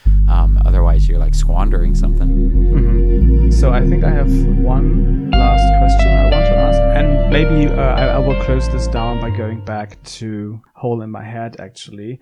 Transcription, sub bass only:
X:1
M:4/4
L:1/16
Q:"Swing 16ths" 1/4=91
K:Gdor
V:1 name="Sub bass" clef=bass
G,,,6 D,,,8- D,,, F,,,- | F,,,3 A,,,3 D,,,8- D,,, z | G,,,6 D,,,8- D,,, F,,,- | F,,,3 A,,,3 D,,,2 G,,4 F,,,4 |]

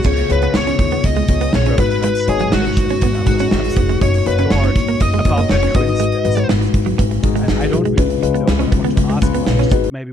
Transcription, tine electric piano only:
X:1
M:4/4
L:1/8
Q:1/4=121
K:G#dor
V:1 name="Tine electric piano"
[B,EGc] [B,DEGc]4 [B,EGc]2 [G,DFB]- | [G,DFB] [G,DFc]4 [G,DFG]3 | [A,DFc] [A,DFc]4 [A,DFc]2 [G,DFB]- | [G,DFB] [G,DFB]4 [G,DFG]3 |
[G,CEB] [G,CEB]4 [G,CEB]2 [G,DFB] |]
V:2 name="Tine electric piano" clef=bass
C,3 z4 G,,- | G,,2 z6 | z6 z G,,- | G,,2 z6 |
C,3 z4 G,, |]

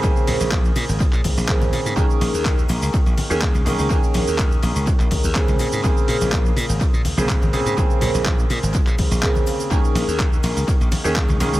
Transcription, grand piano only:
X:1
M:4/4
L:1/16
Q:1/4=124
K:Bbm
V:1 name="Grand piano"
[D,B,CA]12 [D,B,CA]4 | [E,B,DA]8- [E,B,DA]3 [E,B,DA]3 [E,B,DA]2 | [E,B,DA]12 [D,B,CA]4 | [D,B,CA]8- [D,B,CA]3 [D,B,CA]3 [D,B,CA]2 |
[D,B,CA]12 [D,B,CA]4 | [E,B,DA]8- [E,B,DA]3 [E,B,DA]3 [E,B,DA]2 |]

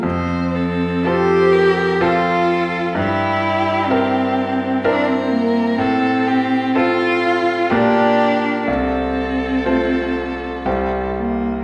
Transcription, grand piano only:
X:1
M:3/4
L:1/8
Q:1/4=62
K:F
V:1 name="Grand piano"
F,,2 [CFA]2 [CFA]2 | G,,2 [CEB]2 [CEB]2 | A,,2 [CFA]2 [B,,B,DG]2 | C,,2 [A,Fc]2 [C,,G,Ec]2 |]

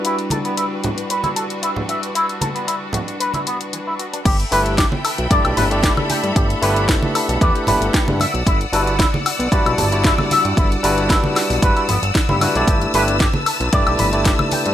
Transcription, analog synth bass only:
X:1
M:4/4
L:1/16
Q:1/4=114
K:G
V:1 name="Analog synth bass" clef=bass
z16 | z16 | G,,, z G,,,3 z2 B,,, G,, B,,, G,,,3 z2 G,, | G,,, z G,,,3 z2 B,,, E,, z G,,, G,,, z G,, z B,,, |
G,,, z G,,,3 z2 B,,, G,, B,,, G,,,3 z2 G,, | G,,, z G,,,3 z2 B,,, G,,, z G,,, G,,, z G,, z B,,, | G,,, z G,,,3 z2 B,,, G,, B,,, G,,,3 z2 G,, |]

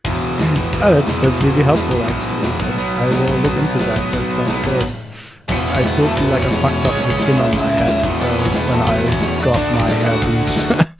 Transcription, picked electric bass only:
X:1
M:4/4
L:1/8
Q:1/4=177
K:E
V:1 name="Picked electric bass" clef=bass
E,,, C,, E,,, E,,, E,,,2 E,,, E,,, | E,,, E,,, E,,,2 B,,,2 E,,, B,,, | B,,, A,,, B,,, B,,, B,,,2 B,,, B,,, | B,,, B,,, B,,,2 z4 |
E,,,2 E,,, E,,, E,,, E,,, E,,,2 | C,, C,, C,, C,, C,,2 D,, E,,, | E,,,2 E,,, E,,, E,,, E,,, E,,,2 | =D,, D,, D,, D,, D,,2 D,, D,, |]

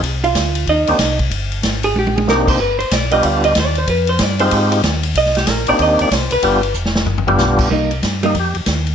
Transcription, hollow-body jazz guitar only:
X:1
M:4/4
L:1/8
Q:"Swing" 1/4=187
K:Cm
V:1 name="Hollow-body jazz guitar"
z [Ff]3 [Ee]3 z | z3 A G A B c | =B c d e f e d c | =B c d c2 z3 |
e G B d e d c =B- | =B2 z6 | [G,B,E] z2 [G,B,E] z4 |]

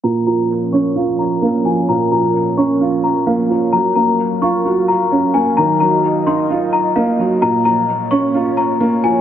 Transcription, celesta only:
X:1
M:4/4
L:1/8
Q:1/4=130
K:Bbm
V:1 name="Celesta"
b b z d' z b2 a | b b z d' z b f2 | b b z d' z b2 a | b b z c' z b f2 |
b b z d' z b2 a |]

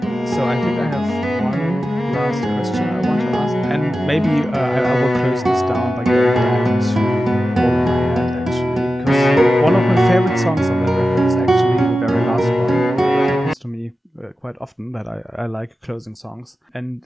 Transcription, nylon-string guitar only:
X:1
M:5/8
L:1/8
Q:1/4=100
K:Elyd
V:1 name="Nylon-string guitar"
G, G G, G B, | C G C G B, | B, G B, G B, | B, F B, F B, |
B, G B, E B, | B, G B, E B, | C A C F C | C A C F C |
C A C F C |]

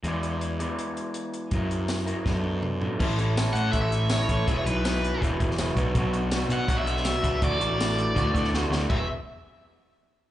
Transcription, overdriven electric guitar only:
X:1
M:4/4
L:1/16
Q:1/4=163
K:Emix
V:1 name="Overdriven electric guitar"
z16 | z16 | z6 f2 e e3 c c3 | e c B6 z8 |
z6 f3 e6- e | d12 z4 | e2 z12 z2 |]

